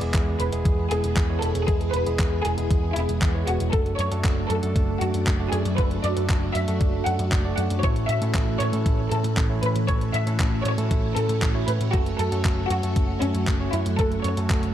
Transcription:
Already playing: E3 G#3 B3 G#4 D5
0.01 E1 G#3 B3 E4 G#4, closed hi-hat
0.14 E2, kick, clap, closed hi-hat
0.40 E1 B4, closed hi-hat
0.52 E1 G#3 B3 E4 G#4, closed hi-hat
0.65 E2, kick, closed hi-hat
0.91 E1 G#3 B3 E4 G#4, closed hi-hat
1.04 E1, closed hi-hat
1.17 E2, kick, clap, closed hi-hat
1.30 G#3 B3 E4 C#5
1.42 E1 A4, closed hi-hat
1.55 E1, closed hi-hat
1.68 E2 G#3 B3 E4 G#4, kick, closed hi-hat
1.81 closed hi-hat
1.94 E1 B4, closed hi-hat
2.06 E1 G#3 B3 E4 G#4, closed hi-hat
2.19 E2, kick, clap, closed hi-hat
2.45 E1 G#4, closed hi-hat
2.58 E1 G#3 B3 E4 G#4, closed hi-hat
2.71 E2, kick, closed hi-hat
2.96 E1 G#3 B3 E4 G#4, closed hi-hat
3.09 E1, closed hi-hat
3.22 E2, kick, clap, closed hi-hat
3.35 G#3 B3 E4 C#5
3.47 E1 F#4, closed hi-hat
3.60 E1, closed hi-hat
3.73 F#1 F#3 A3 D4 F#4 A4, kick, closed hi-hat
3.86 closed hi-hat
3.99 F#2 C#5, closed hi-hat
4.11 F#2 A3 D4 F#4 A4, closed hi-hat
4.24 F#1, kick, clap, closed hi-hat
4.50 F#2 A4, closed hi-hat
4.63 F#2 A3 D4 F#4 A4, closed hi-hat
4.76 F#1, kick, closed hi-hat
5.01 F#2 A3 D4 F#4 A4, closed hi-hat
5.14 F#2, closed hi-hat
5.27 F#1, kick, clap, closed hi-hat
5.40 A3 D4 F#4 D5
5.53 F#2 G#4, closed hi-hat
5.65 F#2, closed hi-hat
5.78 F#1 A3 D4 F#4 A4 B4, kick, closed hi-hat
5.91 closed hi-hat
6.04 F#2 D5, closed hi-hat
6.17 F#2 A3 D4 F#4 A4, closed hi-hat
6.30 F#1, kick, clap, closed hi-hat
6.55 F#2 E5, closed hi-hat
6.68 F#2 A3 D4 F#4 A4, closed hi-hat
6.81 F#1, kick, closed hi-hat
7.06 F#2 A3 D4 F#4 A4 F#5, closed hi-hat
7.19 F#2, closed hi-hat
7.32 F#1, kick, clap, closed hi-hat
7.45 A3 D4 F#4 D5
7.58 F#2 F#5, closed hi-hat
7.70 F#2, closed hi-hat
7.83 A1 E3 A3 C#4 E4 A4 C#5, kick, closed hi-hat
7.96 closed hi-hat
8.09 A2 E5, closed hi-hat
8.22 A2 A3 C#4 E4 A4, closed hi-hat
8.35 A1, kick, clap, closed hi-hat
8.60 A2 C#5, closed hi-hat
8.73 A2 A3 C#4 E4 A4, closed hi-hat
8.86 A1, kick, closed hi-hat
9.11 A2 A3 C#4 E4 A4, closed hi-hat
9.24 A2, closed hi-hat
9.37 A1, kick, clap, closed hi-hat
9.50 A3 C#4 E4 C#5
9.63 A2 B4, closed hi-hat
9.75 A2, closed hi-hat
9.88 A1 A3 C#4 E4 A4 C#5, kick, closed hi-hat
10.01 closed hi-hat
10.14 A2 E5, closed hi-hat
10.27 A2 A3 C#4 E4 A4, closed hi-hat
10.40 A1, kick, clap, closed hi-hat
10.65 A2 C#5, closed hi-hat
10.78 A2 A3 C#4 E4 A4, closed hi-hat
10.91 A1, kick, closed hi-hat
11.16 A2 A3 C#4 E4 A4, closed hi-hat
11.29 A2, closed hi-hat
11.42 A1, kick, clap, closed hi-hat
11.55 A3 C#4 E4 C#5
11.68 A2 B4, closed hi-hat
11.81 A2, closed hi-hat
11.93 F#1 F#3 A3 C#4 F#4 A4, kick, closed hi-hat
12.06 closed hi-hat
12.19 F#2 A4, closed hi-hat
12.32 F#2 A3 C#4 F#4 A4, closed hi-hat
12.45 F#1, kick, clap, closed hi-hat
12.70 F#2 F#4, closed hi-hat
12.83 F#2 A3 C#4 F#4 A4, closed hi-hat
12.96 F#1, kick, closed hi-hat
13.22 F#2 A3 C#4 F#4 A4, closed hi-hat
13.35 F#2, closed hi-hat
13.47 F#1, kick, clap, closed hi-hat
13.60 A3 C#4 F#4 C#5
13.73 F#2 E4, closed hi-hat
13.86 F#2, closed hi-hat
13.99 F#1 A3 C#4 F#4 A4, kick, closed hi-hat
14.12 closed hi-hat
14.24 F#2 C#5, closed hi-hat
14.37 F#2 A3 C#4 F#4 A4, closed hi-hat
14.50 F#1, kick, clap, closed hi-hat
14.63 closed hi-hat

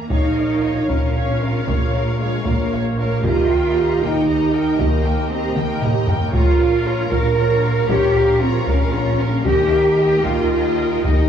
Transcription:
Already playing: A#3 A#5
0.10 A#1 A#3 D#4 F4 A#4 C#5 F5, taiko
0.36 A#4 C#5 F5
0.62 C#5 F5
0.88 A#1 C#4 A#4 C#5 F5, taiko
1.15 C#5 F5
1.41 A#4 C#5 F5
1.66 A#1 A#3 C#5 F5, taiko
1.93 A#4 C#5 F5
2.19 G#3 C#5 F5
2.45 A#1 A#3 A#4 C#5 F5, taiko
2.72 C#5 F5
2.98 A#4 C#5 F5
3.24 D#2 F4 G4 D#5 A#5, taiko
3.51 A#4 G5
3.76 G4 D#5 A#5
4.02 D#2 D#4 A#4 G5, taiko
4.28 G4 D#5 A#5
4.53 A#4 G5
4.79 D#2 A#3 G4 D#5 A#5, taiko
5.04 A#4 G5
5.31 C4 G4 D#5 A#5
5.56 D#2 A#3 A#4 G5, taiko mid
5.82 G4 D#5 A#5, taiko low-mid
6.07 A#4 G5, taiko low
6.32 A#1 A#2 A#3 F4 A#4 C#5 A#5, taiko
6.59 A#4 F5
6.86 F4 C#5 A#5
7.11 A#1 A#4 F5, taiko
7.37 F4 C#5 A#5
7.63 A#4 F5
7.88 A#1 F4 G4 C#5 A#5, taiko
8.14 A#4 F5
8.41 C4 F4 C#5 A#5
8.66 A#1 C#4 A#4 F5, taiko
8.93 F4 C#5 A#5
9.20 A#4 F5
9.46 D#2 D#4 G4 D#5 G5, taiko
9.72 A#4 D#5 G5
9.98 G4 D#5 G5
10.24 D#2 F4 A#4 D#5 G5, taiko
10.51 G4 D#5 G5
10.77 A#4 D#5 G5
11.04 D#2 D#4 G4 D#5 G5, taiko

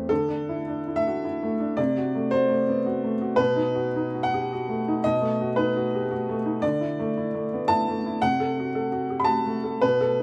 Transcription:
Already playing: E2 E3 A3 C4 G4
0.09 D3 A4
0.28 D4
0.49 E4
0.68 D4
0.88 E4
0.96 E5
1.07 F#4
1.25 E4
1.43 A3
1.60 D4
1.77 C3 D5
1.97 F#4
2.15 A3
2.31 F#4 C5
2.49 A3
2.68 B3
2.86 F#4
3.04 A3
3.21 F#4
3.36 B2 B4
3.56 D#4
3.75 F#4
3.96 D#4
4.14 F#4
4.23 F#5
4.34 G4
4.53 F#4
4.69 A3
4.88 D#4
5.04 B2 D#5
5.21 A3
5.41 F#4
5.56 D#4 B4
5.76 F#4
5.95 G4
6.11 F#4
6.29 A3
6.45 D#4
6.62 D3 D5
6.81 E4
6.99 A3
7.17 E4
7.34 A3
7.53 B3
7.68 E4 A5
7.88 A3
8.06 E4
8.22 C3 F#5
8.40 A4
8.59 F#4
8.75 A4
8.92 F#4
9.10 G4
9.20 B5
9.24 F#4 A5
9.46 A3
9.64 A4
9.81 B2 B4
10.01 A4
10.20 D#4

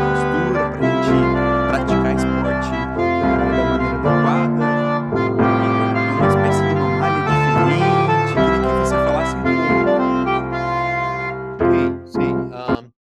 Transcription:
Already playing: D2 D3 G3 B3 G4
0.00 B3 B4
0.54 D4 D5
0.79 C2 C3 F3 A3 E4 F4 E5
1.06 C2 C3 F3 A3 F4
1.22 F4 F5
1.34 D4 D5
1.77 C4 C5
1.88 C2 C3 E3 G3 E4 E5
2.17 C4 C5
2.44 D4 D5
2.71 E4 E5
2.96 F2 C3 F3 A3 F4 F5
3.21 C2 C3 F3 A3 F4
3.38 D4 D5
3.51 E4 E5
3.79 F4 F5
4.03 A#1 A#2 D3 F3 A#3 D4 D5
4.08 F4
4.33 C4 C5
4.60 D4 D5
5.12 A1 A2 C3 G3 A3 F4 F5
5.16 F4
5.37 A1 A2 C3 G3 A3
5.41 F4 G4 G5
5.95 F4 F5
6.17 G1 G2 D3 G3 A#3
6.21 D4 G4 D5
6.48 E4 E5
6.75 F4 F5
7.01 G4 G5
7.26 D2 D3 F3 A3 F4 A4 A5
7.54 A1 A2 D3 F3 A3 F4
7.67 F4 F5
7.80 G4 G5
8.08 A4 A5
8.35 C2 C3 E3 G3 E4 E5
8.39 E4
8.62 C4 C5
8.90 D4 D5
9.18 E4 E5
9.43 F2 C3 F3 A3 F4 F5
9.67 C2 C3 F3 A3 F4
9.85 D4 D5
9.98 C4 C5
10.25 G4 G5
10.52 F4 F5
11.59 F2 C3 F3 G#3 F4
12.14 C2 C3 F3 G#3 F4
12.68 F2 C3 F3 G#3 F4

